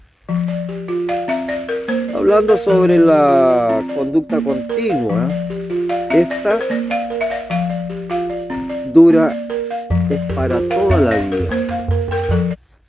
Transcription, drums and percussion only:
9.90 djembe slap soft
9.90 djembe bass medium
10.30 djembe slap medium
10.30 djembe tone medium
10.40 djembe bass soft
10.60 djembe slap soft
10.60 djembe tone soft
10.70 djembe slap soft
10.80 djembe slap medium
10.90 djembe tone medium
10.90 djembe bass medium
11.20 djembe slap medium
11.20 djembe tone medium
11.40 djembe bass medium
11.49 djembe slap soft
11.49 djembe tone medium
11.59 djembe slap soft
11.69 djembe slap medium
11.79 djembe tone medium
11.88 djembe slap soft
11.88 djembe bass medium
12.08 djembe slap soft
12.08 djembe tone medium
12.19 djembe slap medium
12.29 djembe slap soft
12.29 djembe bass medium
12.39 djembe tone medium

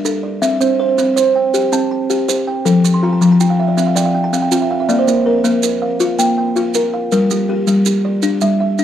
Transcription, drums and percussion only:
0.05 maracas medium
0.43 maracas medium
0.61 maracas medium
0.98 maracas medium
1.17 maracas medium
1.54 maracas medium
1.73 maracas medium
2.10 maracas medium
2.29 maracas medium
2.66 maracas medium
2.85 maracas medium
3.22 maracas medium
3.40 maracas medium
3.78 maracas medium
3.96 maracas medium
4.33 maracas medium
4.52 maracas medium
4.89 maracas medium
5.08 maracas medium
5.45 maracas medium
5.63 maracas medium
6.00 maracas medium
6.19 maracas medium
6.56 maracas medium
6.74 maracas medium
7.12 maracas medium
7.30 maracas medium
7.67 maracas medium
7.86 maracas medium
8.22 maracas medium
8.41 maracas medium
8.78 maracas medium

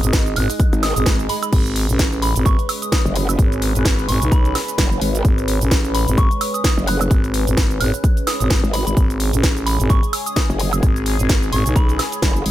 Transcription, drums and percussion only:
0.03 closed hi-hat medium
0.03 shaker medium
0.13 kick loud
0.13 snare loud
0.13 closed hi-hat medium
0.13 shaker medium
0.26 closed hi-hat soft
0.26 shaker soft
0.36 open hi-hat loud
0.50 open hi-hat medium
0.50 shaker medium
0.60 kick loud
0.60 closed hi-hat medium
0.60 shaker medium
0.73 closed hi-hat soft
0.73 shaker soft
0.83 snare medium
0.83 open hi-hat loud
0.83 high woodblock medium
0.96 closed hi-hat medium
0.96 shaker medium
1.06 kick loud
1.06 snare loud
1.06 closed hi-hat medium
1.06 shaker medium
1.19 closed hi-hat soft
1.19 shaker soft
1.29 open hi-hat loud
1.43 closed hi-hat medium
1.43 high woodblock medium
1.43 shaker medium
1.53 kick loud
1.53 closed hi-hat medium
1.53 crash medium
1.53 shaker medium
1.66 closed hi-hat soft
1.66 shaker soft
1.76 open hi-hat loud
1.89 closed hi-hat medium
1.89 shaker medium
1.99 kick loud
1.99 snare loud
1.99 closed hi-hat medium
1.99 shaker medium
2.12 closed hi-hat soft
2.12 shaker soft
2.22 open hi-hat loud
2.36 closed hi-hat medium
2.36 shaker medium
2.46 kick loud
2.46 closed hi-hat medium
2.46 shaker medium
2.59 closed hi-hat soft
2.59 shaker soft
2.69 open hi-hat loud
2.69 high woodblock medium
2.82 closed hi-hat medium
2.82 shaker medium
2.92 kick loud
2.92 snare loud
2.92 closed hi-hat medium
2.92 shaker medium
3.06 shaker soft
3.16 open hi-hat loud
3.29 closed hi-hat medium
3.29 high woodblock medium
3.29 shaker medium
3.39 kick loud
3.39 closed hi-hat medium
3.39 shaker medium
3.52 closed hi-hat soft
3.52 shaker soft
3.62 open hi-hat loud
3.75 closed hi-hat medium
3.75 shaker medium
3.85 kick loud
3.85 snare loud
3.85 closed hi-hat medium
3.85 shaker medium
3.99 closed hi-hat soft
3.99 shaker soft
4.09 open hi-hat loud
4.22 closed hi-hat medium
4.22 shaker medium
4.32 kick loud
4.32 closed hi-hat medium
4.32 shaker medium
4.45 closed hi-hat soft
4.45 shaker soft
4.55 snare medium
4.55 open hi-hat loud
4.55 high woodblock medium
4.68 closed hi-hat medium
4.68 shaker medium
4.78 kick loud
4.78 snare loud
4.78 closed hi-hat medium
4.78 shaker medium
4.92 shaker soft
5.01 open hi-hat loud
5.15 closed hi-hat medium
5.15 shaker medium
5.25 kick loud
5.25 closed hi-hat medium
5.25 shaker medium
5.38 closed hi-hat soft
5.38 shaker soft
5.48 open hi-hat loud
5.61 closed hi-hat medium
5.61 shaker medium
5.71 kick loud
5.71 snare loud
5.71 closed hi-hat medium
5.71 shaker medium
5.85 closed hi-hat soft
5.85 shaker soft
5.95 open hi-hat loud
6.08 closed hi-hat medium
6.08 shaker medium
6.18 kick loud
6.18 closed hi-hat medium
6.18 shaker medium
6.31 closed hi-hat soft
6.31 shaker soft
6.41 open hi-hat loud
6.41 high woodblock medium
6.54 closed hi-hat medium
6.54 shaker medium
6.64 kick loud
6.64 snare loud
6.64 closed hi-hat medium
6.64 shaker medium
6.78 shaker soft
6.87 open hi-hat loud
7.01 closed hi-hat medium
7.01 high woodblock medium
7.01 shaker medium
7.11 kick loud
7.11 closed hi-hat medium
7.11 shaker medium
7.24 closed hi-hat soft
7.24 shaker soft
7.34 open hi-hat loud
7.47 closed hi-hat medium
7.47 shaker medium
7.57 kick loud
7.57 snare loud
7.57 closed hi-hat medium
7.57 shaker medium
7.71 closed hi-hat soft
7.71 shaker soft
7.81 open hi-hat loud
7.94 closed hi-hat medium
7.94 shaker medium
8.04 kick loud
8.04 closed hi-hat medium
8.04 shaker medium
8.17 closed hi-hat soft
8.17 shaker soft
8.27 snare medium
8.27 open hi-hat loud
8.27 high woodblock medium
8.40 closed hi-hat soft
8.40 shaker medium
8.50 kick loud
8.50 snare loud
8.50 closed hi-hat medium
8.50 shaker medium
8.64 shaker soft
8.74 open hi-hat loud
8.87 closed hi-hat soft
8.87 shaker medium
8.97 kick loud
8.97 closed hi-hat medium
8.97 shaker medium
9.10 closed hi-hat soft
9.10 shaker soft
9.20 open hi-hat loud
9.33 closed hi-hat medium
9.33 shaker medium
9.43 kick loud
9.43 snare loud
9.43 closed hi-hat medium
9.43 shaker medium
9.57 closed hi-hat soft
9.57 shaker soft
9.67 open hi-hat loud
9.80 closed hi-hat soft
9.80 shaker medium
9.90 kick loud
9.90 closed hi-hat medium
9.90 shaker medium
10.03 closed hi-hat soft
10.03 shaker soft
10.13 open hi-hat loud
10.13 high woodblock medium
10.26 closed hi-hat medium
10.26 shaker medium
10.36 kick loud
10.36 snare loud
10.36 closed hi-hat medium
10.36 shaker medium
10.50 shaker soft
10.60 open hi-hat loud
10.73 closed hi-hat medium
10.73 high woodblock medium
10.73 shaker medium
10.83 kick loud
10.83 closed hi-hat medium
10.83 shaker medium
10.96 closed hi-hat soft
10.96 shaker soft
11.06 open hi-hat loud
11.19 closed hi-hat medium
11.19 shaker medium
11.29 kick loud
11.29 snare loud
11.29 closed hi-hat medium
11.29 shaker medium
11.43 closed hi-hat soft
11.43 shaker soft
11.53 open hi-hat loud
11.66 closed hi-hat medium
11.66 shaker medium
11.76 kick loud
11.76 closed hi-hat medium
11.76 shaker medium
11.89 closed hi-hat soft
11.89 shaker soft
11.99 snare medium
11.99 open hi-hat loud
11.99 high woodblock medium
12.12 closed hi-hat medium
12.12 shaker medium
12.22 kick loud
12.22 snare loud
12.22 closed hi-hat medium
12.22 shaker medium
12.36 shaker soft
12.46 open hi-hat loud

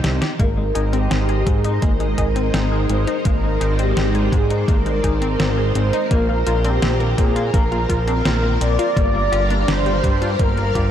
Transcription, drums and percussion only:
0.04 snare loud
0.04 closed hi-hat medium
0.22 snare medium
0.22 closed hi-hat medium
0.39 kick loud
0.39 closed hi-hat medium
0.75 closed hi-hat medium
0.93 closed hi-hat medium
1.11 snare loud
1.11 closed hi-hat medium
1.29 closed hi-hat soft
1.47 kick loud
1.47 closed hi-hat medium
1.64 closed hi-hat medium
1.82 kick loud
1.82 closed hi-hat medium
2.00 closed hi-hat soft
2.18 kick medium
2.18 closed hi-hat medium
2.36 closed hi-hat medium
2.54 snare loud
2.54 closed hi-hat medium
2.89 closed hi-hat medium
3.07 closed hi-hat medium
3.25 kick loud
3.25 closed hi-hat medium
3.61 closed hi-hat medium
3.79 closed hi-hat medium
3.97 snare loud
3.97 closed hi-hat medium
4.15 closed hi-hat soft
4.32 kick loud
4.32 closed hi-hat medium
4.50 closed hi-hat medium
4.68 kick loud
4.68 closed hi-hat medium
4.86 closed hi-hat soft
5.04 kick medium
5.04 closed hi-hat medium
5.22 closed hi-hat medium
5.40 snare loud
5.40 closed hi-hat medium
5.75 closed hi-hat medium
5.93 closed hi-hat medium
6.11 kick loud
6.11 closed hi-hat medium
6.47 closed hi-hat medium
6.65 closed hi-hat medium
6.82 snare loud
6.82 closed hi-hat medium
7.00 closed hi-hat soft
7.18 kick loud
7.18 closed hi-hat medium
7.36 closed hi-hat medium
7.54 kick loud
7.54 closed hi-hat medium
7.72 closed hi-hat soft
7.90 kick medium
7.90 closed hi-hat medium
8.08 closed hi-hat medium
8.25 snare loud
8.25 closed hi-hat medium
8.61 closed hi-hat medium
8.79 closed hi-hat medium
8.97 kick loud
8.97 closed hi-hat medium
9.33 closed hi-hat medium
9.50 closed hi-hat medium
9.68 snare loud
9.68 closed hi-hat medium
9.86 closed hi-hat soft
10.04 kick loud
10.04 closed hi-hat medium
10.22 closed hi-hat medium
10.39 kick loud
10.39 closed hi-hat medium
10.57 closed hi-hat soft
10.75 kick medium
10.75 closed hi-hat medium

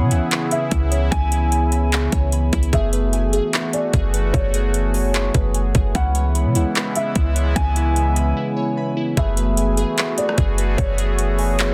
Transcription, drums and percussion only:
0.11 closed hi-hat medium
0.31 clap loud
0.31 closed hi-hat medium
0.51 closed hi-hat medium
0.71 kick medium
0.71 closed hi-hat medium
0.92 closed hi-hat medium
1.12 kick loud
1.12 closed hi-hat medium
1.32 closed hi-hat medium
1.52 closed hi-hat medium
1.72 closed hi-hat medium
1.92 clap loud
1.92 closed hi-hat medium
2.12 kick medium
2.12 closed hi-hat medium
2.32 closed hi-hat medium
2.53 kick loud
2.53 closed hi-hat medium
2.63 closed hi-hat medium
2.73 kick loud
2.73 closed hi-hat medium
2.93 closed hi-hat medium
3.13 closed hi-hat medium
3.33 closed hi-hat medium
3.53 clap loud
3.53 closed hi-hat medium
3.73 closed hi-hat medium
3.93 kick medium
3.93 closed hi-hat medium
4.14 closed hi-hat medium
4.34 kick loud
4.34 closed hi-hat medium
4.54 closed hi-hat medium
4.74 closed hi-hat medium
4.94 open hi-hat medium
5.14 clap loud
5.14 closed hi-hat medium
5.34 kick medium
5.34 closed hi-hat medium
5.54 closed hi-hat medium
5.75 kick loud
5.75 closed hi-hat medium
5.95 kick loud
5.95 closed hi-hat medium
6.15 closed hi-hat medium
6.35 closed hi-hat medium
6.55 closed hi-hat medium
6.75 clap loud
6.75 closed hi-hat medium
6.95 closed hi-hat medium
7.15 kick medium
7.15 closed hi-hat medium
7.36 closed hi-hat medium
7.56 kick loud
7.56 closed hi-hat medium
7.76 closed hi-hat medium
7.96 closed hi-hat medium
8.16 closed hi-hat medium
9.17 kick loud
9.17 closed hi-hat medium
9.37 closed hi-hat medium
9.57 closed hi-hat medium
9.77 closed hi-hat medium
9.98 clap loud
9.98 closed hi-hat medium
10.18 closed hi-hat medium
10.29 cross-stick medium
10.38 kick medium
10.38 closed hi-hat medium
10.58 closed hi-hat medium
10.78 kick loud
10.78 closed hi-hat medium
10.98 closed hi-hat medium
11.19 closed hi-hat medium
11.39 open hi-hat medium
11.59 clap loud
11.59 closed hi-hat medium

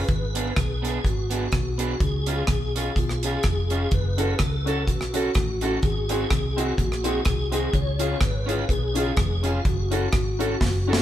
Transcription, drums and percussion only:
0.08 kick loud
0.08 closed hi-hat medium
0.35 closed hi-hat loud
0.56 kick loud
0.56 cross-stick loud
0.56 closed hi-hat medium
0.85 closed hi-hat medium
1.05 kick loud
1.05 closed hi-hat medium
1.31 closed hi-hat loud
1.52 kick loud
1.52 cross-stick medium
1.52 closed hi-hat medium
1.79 closed hi-hat medium
2.00 kick loud
2.00 closed hi-hat medium
2.26 closed hi-hat loud
2.47 kick loud
2.47 cross-stick loud
2.47 closed hi-hat medium
2.76 closed hi-hat medium
2.96 kick loud
2.96 closed hi-hat medium
3.09 cross-stick medium
3.23 closed hi-hat loud
3.43 kick loud
3.43 cross-stick medium
3.43 closed hi-hat medium
3.70 closed hi-hat medium
3.91 kick loud
3.91 closed hi-hat medium
4.18 closed hi-hat loud
4.39 kick loud
4.39 cross-stick loud
4.39 closed hi-hat loud
4.67 closed hi-hat medium
4.88 kick medium
4.88 closed hi-hat medium
5.01 cross-stick medium
5.14 closed hi-hat loud
5.35 kick loud
5.35 cross-stick loud
5.35 closed hi-hat medium
5.61 closed hi-hat medium
5.83 kick loud
5.83 closed hi-hat medium
6.09 closed hi-hat loud
6.31 kick loud
6.31 cross-stick loud
6.31 closed hi-hat medium
6.58 closed hi-hat medium
6.78 kick medium
6.78 closed hi-hat medium
6.92 cross-stick medium
7.04 closed hi-hat loud
7.25 kick loud
7.25 cross-stick loud
7.25 closed hi-hat medium
7.52 closed hi-hat medium
7.74 kick loud
7.74 closed hi-hat medium
7.99 closed hi-hat loud
8.21 kick loud
8.21 cross-stick loud
8.21 closed hi-hat medium
8.49 closed hi-hat medium
8.69 kick medium
8.69 closed hi-hat medium
8.95 closed hi-hat loud
9.17 kick loud
9.17 cross-stick loud
9.17 closed hi-hat medium
9.44 closed hi-hat medium
9.65 kick loud
9.65 closed hi-hat medium
9.92 closed hi-hat medium
10.13 kick loud
10.13 cross-stick loud
10.13 closed hi-hat medium
10.40 closed hi-hat medium
10.61 kick loud
10.61 snare medium
10.93 snare medium

